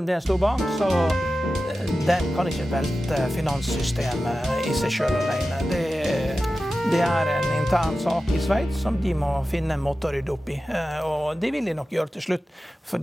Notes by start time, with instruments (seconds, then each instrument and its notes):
0.25 upright bass C2, ride
0.58 upright bass D2, grand piano A3 D4 D#4 G4 C5, trumpet A4, hi-hat pedal, ride
0.78 trumpet G4, ride
0.89 upright bass F2, trumpet G4, hi-hat pedal, ride
1.09 trumpet C5, kick, ride
1.22 upright bass D#2
1.43 grand piano D3 G3 C4 F4 A#4
1.55 upright bass G2, hi-hat pedal, ride
1.75 ride
1.87 upright bass F2, grand piano C3 F3 A#3 D#4 A4, ride
1.99 snare
2.09 snare
2.19 upright bass D#2, grand piano D3 G3 C4 F4 A#4, ride
2.51 upright bass D2, hi-hat pedal, ride
2.70 grand piano D3 G3 C4 F4 C5
2.83 upright bass A#1, hi-hat pedal, ride
3.04 ride
3.15 upright bass C2, grand piano C3 F3 A#3 D#4 A4, ride
3.48 upright bass B1, hi-hat pedal, ride
3.67 grand piano D3 G3 C4 F4 A#4, snare, ride
3.79 upright bass A#1, ride
4.00 snare
4.11 upright bass D#2, grand piano C3 F3 A#3 D#4 A4, ride
4.43 upright bass D2, hi-hat pedal, ride
4.48 trumpet C5
4.63 grand piano D3 G3 C4 F4 A#4, trumpet A#4, ride
4.76 upright bass A2, hi-hat pedal
4.80 trumpet A#4
4.96 ride
5.00 trumpet D#5
5.08 upright bass G2, grand piano D#3 A3 D4 G4 C5, ride
5.19 snare
5.30 snare
5.40 upright bass F2, snare, hi-hat pedal, ride
5.60 grand piano D3 G3 C4 F4 A#4, kick, ride
5.71 upright bass D#2, ride
5.91 ride
6.04 upright bass C2, grand piano C3 F3 A#3 D#4, snare, ride
6.08 grand piano A4
6.25 kick
6.37 upright bass A#1, trumpet A4, hi-hat pedal, ride
6.48 upright bass G1
6.57 upright bass D#1, trumpet G4, ride
6.70 upright bass A1, trumpet A#4, hi-hat pedal, ride
6.92 grand piano C3 F3 A#3 D#4 A4, snare, ride
7.06 upright bass G1, trumpet C5, ride
7.42 upright bass A#1, hi-hat pedal, ride
7.67 kick, ride
7.83 upright bass D2, grand piano F3 A#3 D#4 A4 D5, hi-hat pedal, ride
8.10 ride
8.27 upright bass C2, grand piano C3 G3 D4 D#4 A#4, kick, crash
8.57 cymbal swell